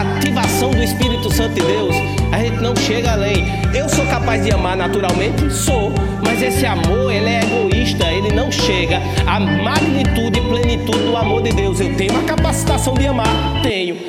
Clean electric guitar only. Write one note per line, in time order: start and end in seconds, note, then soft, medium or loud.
0.00 2.22 G3 medium
0.00 0.15 D4 medium
0.00 0.44 G4 medium
0.00 1.01 B4 soft
0.16 0.72 D4 soft
0.44 1.89 G4 medium
0.74 1.30 D4 medium
1.02 1.60 B4 medium
1.32 2.25 D4 medium
1.61 2.25 B4 medium
1.90 2.80 G4 medium
2.19 4.50 A2 medium
2.48 3.06 G3 medium
2.77 4.21 C#4 medium
3.06 3.64 G3 medium
3.35 3.93 G4 medium
3.64 4.80 G3 medium
3.94 5.68 G4 medium
4.23 5.09 C#4 medium
4.51 6.84 A2 medium
4.80 5.38 G3 medium
5.10 6.55 C#4 medium
5.39 5.97 G3 soft
5.68 6.26 G4 medium
5.97 6.84 G3 medium
6.26 7.43 G4 medium
6.56 6.91 C#4 soft
6.84 9.17 G3 medium
7.14 7.71 D4 medium
7.43 8.88 G4 medium
7.72 8.29 D4 soft
8.01 8.58 B4 medium
8.30 9.45 D4 medium
8.59 10.33 B4 medium
8.89 9.76 G4 medium
9.17 11.55 G3 medium
9.47 10.04 D4 medium
9.76 11.22 G4 medium
10.05 10.62 D4 soft
10.34 10.91 B4 medium
10.63 11.56 D4 medium
10.93 11.57 B4 medium
11.22 11.84 G4 medium
11.52 13.70 A2 medium
11.81 12.38 C#4 medium
12.10 13.54 E4 medium
12.39 12.96 C#4 soft
12.67 13.26 A4 medium
12.97 13.70 C#4 medium
13.26 13.70 A4 medium
13.55 13.70 E4 medium